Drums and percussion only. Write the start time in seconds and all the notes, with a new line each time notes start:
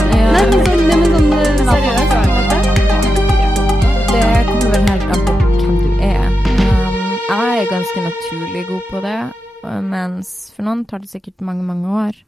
0.13 kick, closed hi-hat, low woodblock
0.38 closed hi-hat
0.52 closed hi-hat, low woodblock
0.66 finger snap, kick, closed hi-hat
0.92 closed hi-hat, low woodblock
1.05 closed hi-hat
1.19 kick, closed hi-hat
1.32 low woodblock
1.45 closed hi-hat
1.58 closed hi-hat
1.71 kick, closed hi-hat, low woodblock
1.98 closed hi-hat
2.11 closed hi-hat, low woodblock
2.24 kick, closed hi-hat
2.50 closed hi-hat, low woodblock
2.64 closed hi-hat
2.76 finger snap, kick, closed hi-hat
2.90 low woodblock
3.03 closed hi-hat
3.16 closed hi-hat
3.29 kick, closed hi-hat, low woodblock
3.56 closed hi-hat
3.69 closed hi-hat, low woodblock
3.82 kick, closed hi-hat
4.08 closed hi-hat, low woodblock
4.22 closed hi-hat
4.35 kick, closed hi-hat
4.48 low woodblock
4.61 closed hi-hat
4.74 closed hi-hat
4.87 finger snap, kick, closed hi-hat, low woodblock
5.14 closed hi-hat
5.27 closed hi-hat, low woodblock
5.40 kick
6.45 snare
6.58 snare
6.71 kick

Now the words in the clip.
Ja. Nei, men sånn, ja, men sånn eh, Men at man seriøst, på en føler at man har litt grep om det, da, kanskje? Det kommer vel helt an på hvem du er. Mm. Um, jeg er ganske naturlig god på det, mens for noen tar det sikkert mange, mange år.